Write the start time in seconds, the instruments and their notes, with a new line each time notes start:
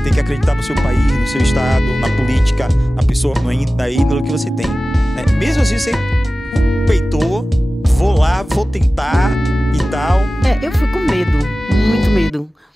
Already playing: tine electric piano A3 C#4 E4 G#5, muted trumpet G#4
0.11 upright bass A1, muted trumpet F#4, kick, closed hi-hat
0.41 muted trumpet G#4 A4, kick, closed hi-hat
0.64 muted upright bass stroke
0.74 upright bass F1, tine electric piano A3 C#4 E4 G#5, cross-stick, closed hi-hat
0.97 kick
1.09 muted trumpet B4, closed hi-hat
1.29 muted upright bass stroke
1.38 upright bass E1, tine electric piano B3 D4 F4, kick, closed hi-hat
1.43 tine electric piano G#4
1.72 kick, closed hi-hat
2.05 upright bass G#1, cross-stick, closed hi-hat
2.36 kick, open hi-hat
2.69 upright bass B1, kick, closed hi-hat
3.01 kick, closed hi-hat
3.33 upright bass A#1, cross-stick, closed hi-hat
3.67 closed hi-hat
3.87 muted upright bass stroke
3.95 upright bass A1, tine electric piano B3 C#4 E4, kick, closed hi-hat
4.00 tine electric piano G#5
4.29 closed hi-hat
4.63 upright bass E1, muted trumpet A4, cross-stick, closed hi-hat
4.94 kick, open hi-hat
5.24 upright bass G#1, muted trumpet D5, kick, closed hi-hat
5.29 muted trumpet C#5
5.59 kick, closed hi-hat
5.81 muted upright bass stroke
5.92 upright bass G1, muted trumpet B4, cross-stick, closed hi-hat
6.12 kick
6.25 muted trumpet A#4, closed hi-hat
6.45 muted upright bass stroke
6.53 upright bass F#1, tine electric piano A#3 D4 E4, kick, closed hi-hat
6.58 tine electric piano A#4
6.87 kick, closed hi-hat
7.20 upright bass A#1, cross-stick, closed hi-hat
7.52 kick, closed hi-hat
7.85 upright bass C2, kick, closed hi-hat
8.16 kick, closed hi-hat
8.38 muted upright bass stroke
8.49 upright bass C2, cross-stick, closed hi-hat
8.81 kick, closed hi-hat
9.02 muted upright bass stroke
9.11 upright bass B1, tine electric piano C#4 D4 F#4, kick, closed hi-hat
9.16 tine electric piano G#4, muted trumpet A4
9.23 tine electric piano A3
9.45 closed hi-hat
9.78 upright bass A1, cross-stick, closed hi-hat
9.83 muted trumpet G#4
10.10 kick, open hi-hat
10.42 upright bass F#1, kick, closed hi-hat
10.47 muted trumpet F#4
10.71 muted trumpet G#4, kick, closed hi-hat
10.79 muted trumpet A4
11.07 upright bass A1, cross-stick, closed hi-hat
11.28 kick
11.41 muted trumpet B4, closed hi-hat
11.60 muted upright bass stroke
11.69 upright bass G#1, tine electric piano B3 D4 F#4, kick, closed hi-hat
11.74 tine electric piano B4
12.03 kick, closed hi-hat